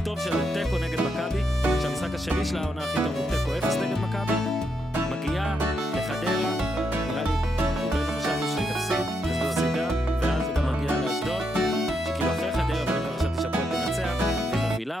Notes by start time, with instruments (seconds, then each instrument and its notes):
Already playing: upright bass E2, steel-string acoustic guitar E2
0.17 fiddle D5
0.31 steel-string acoustic guitar E3 G#3 B3 E4, mandolin B3 E4 B4 G#5, five-string banjo B3 E4, fiddle C#5
0.64 upright bass B1, steel-string acoustic guitar B2, fiddle B4
0.97 steel-string acoustic guitar E3 G#3 B3 E4, mandolin B3 E4 B4 G#5, five-string banjo B3 E4, fiddle G#4
1.14 steel-string acoustic guitar B3 E4
1.30 upright bass B1, steel-string acoustic guitar B2, fiddle D5
1.63 steel-string acoustic guitar D3 B3 D4 F#4, mandolin B3 F#4 D5 F#5, five-string banjo B3 D4 F#4
1.97 upright bass C#2, steel-string acoustic guitar F#2
2.29 upright bass D2, steel-string acoustic guitar D3 B3 D4 F#4, mandolin B3 F#4 D5 F#5, five-string banjo B3 D4 F#4
2.63 steel-string acoustic guitar E2, upright bass E2
2.80 fiddle D5
2.95 steel-string acoustic guitar D3 G#3 B3 E4, mandolin B3 E4 D5 G#5, five-string banjo B3 D4 E4, fiddle B4
3.14 fiddle C#5
3.29 upright bass B1, steel-string acoustic guitar B2, fiddle D5
3.47 fiddle B4
3.62 steel-string acoustic guitar D3 G#3 B3 E4, mandolin B3 E4 D5 G#5, five-string banjo B3 D4 E4, fiddle C#5
3.80 fiddle B4
3.95 upright bass A1, steel-string acoustic guitar A2, fiddle A4
4.27 steel-string acoustic guitar E3 A3 C#4 E4, mandolin A3 E4 C#5 A5, five-string banjo A3 C#4 E4
4.46 steel-string acoustic guitar C#4 E4
4.61 upright bass E1, steel-string acoustic guitar E2
4.94 steel-string acoustic guitar E3 A3 C#4 E4, mandolin A3 E4 C#5 A5, five-string banjo A3 C#4 E4
5.27 upright bass D2, steel-string acoustic guitar D3, five-string banjo D4
5.45 five-string banjo A3
5.60 steel-string acoustic guitar D3 A3 D4 F#4, mandolin A3 F#4 D5 A5, five-string banjo F#4
5.78 five-string banjo A4, fiddle F#5
5.93 upright bass A1, steel-string acoustic guitar A2, five-string banjo A3, fiddle E5
6.11 five-string banjo F#4, fiddle D5
6.25 steel-string acoustic guitar D3 A3 D4 F#4, mandolin A3 F#4 D5 A5, five-string banjo A4, fiddle F#5
6.43 five-string banjo A3, steel-string acoustic guitar D4 F#4
6.59 upright bass A1, steel-string acoustic guitar A2, five-string banjo C#4, fiddle E5
6.73 fiddle B4 C#5
6.77 five-string banjo E4
6.92 steel-string acoustic guitar E3 A3 C#4 E4, mandolin A3 E4 C#5 A5, five-string banjo A3, fiddle B4
7.10 five-string banjo E4
7.25 upright bass E1, steel-string acoustic guitar E2, fiddle A4, five-string banjo A4
7.43 five-string banjo A3, fiddle B4
7.58 steel-string acoustic guitar E3 A3 C#4 E4, mandolin A3 E4 C#5 A5, five-string banjo E4, fiddle C#5
7.76 five-string banjo A3, fiddle C#5
7.91 upright bass D2, steel-string acoustic guitar D3, five-string banjo D4, fiddle D5
8.09 five-string banjo A3
8.24 steel-string acoustic guitar D3 A3 D4 F#4, mandolin A3 F#4 D5 A5, five-string banjo F#4, fiddle F#5
8.42 five-string banjo A4
8.57 upright bass A1, steel-string acoustic guitar G#3, five-string banjo A3, fiddle G#5
8.75 five-string banjo F#4
8.90 steel-string acoustic guitar F#2, mandolin A3 F#4 D5 A5, five-string banjo A4, fiddle F#5
9.08 five-string banjo A3
9.23 upright bass E2, steel-string acoustic guitar E2, five-string banjo E4, fiddle E5
9.41 five-string banjo E4
9.56 steel-string acoustic guitar E3 G#3 B3 E4, mandolin B3 E4 B4 G#5, five-string banjo E4, fiddle B4
9.74 five-string banjo B3, steel-string acoustic guitar B3 E4
9.89 upright bass B1, steel-string acoustic guitar B2, five-string banjo E4
10.07 five-string banjo E4
10.22 steel-string acoustic guitar E3 G#3 B3 E4, mandolin B3 E4 B4 G#5, five-string banjo E4
10.40 five-string banjo B3, steel-string acoustic guitar B3 E4
10.56 upright bass D2, steel-string acoustic guitar D3, five-string banjo D4
10.74 five-string banjo A3
10.88 steel-string acoustic guitar D3 A3 D4 F#4, mandolin A3 F#4 D5 A5, five-string banjo F#4
11.05 steel-string acoustic guitar D4 F#4, five-string banjo A4, fiddle F#5
11.22 upright bass A1, steel-string acoustic guitar A2, five-string banjo A3, fiddle E5
11.40 five-string banjo F#4, fiddle D5
11.54 steel-string acoustic guitar D3 A3 D4 F#4, mandolin A3 F#4 D5 A5, five-string banjo A4, fiddle F#5
11.72 five-string banjo A3, steel-string acoustic guitar D4 F#4
11.88 steel-string acoustic guitar E2, upright bass E2, five-string banjo E4, fiddle E5
12.06 five-string banjo E4, fiddle C#5
12.20 steel-string acoustic guitar E3 G#3 B3 E4, mandolin B3 E4 B4 G#5, five-string banjo E4, fiddle B4
12.38 five-string banjo B3, steel-string acoustic guitar B3 E4
12.54 upright bass B1, steel-string acoustic guitar B2, five-string banjo E4, fiddle A4
12.72 five-string banjo E4, fiddle B4
12.86 steel-string acoustic guitar E3 G#3 B3 E4, mandolin B3 E4 B4 G#5, five-string banjo E4, fiddle C#5
13.05 five-string banjo B3
13.20 upright bass E2, steel-string acoustic guitar E2, five-string banjo E4
13.38 five-string banjo E4
13.53 steel-string acoustic guitar E3 G#3 B3 E4, mandolin B3 E4 B4 G#5, five-string banjo B3
13.71 five-string banjo E4, fiddle F#5
13.86 upright bass B1, steel-string acoustic guitar B2, five-string banjo E4, fiddle E5
14.04 five-string banjo B3, fiddle D5
14.19 steel-string acoustic guitar E3 G#3 B3 E4, mandolin B3 E4 B4 G#5, five-string banjo E4, fiddle F#5
14.37 five-string banjo B3, steel-string acoustic guitar B3 E4
14.52 upright bass A1, steel-string acoustic guitar A2, five-string banjo C#4, fiddle E5
14.70 five-string banjo A3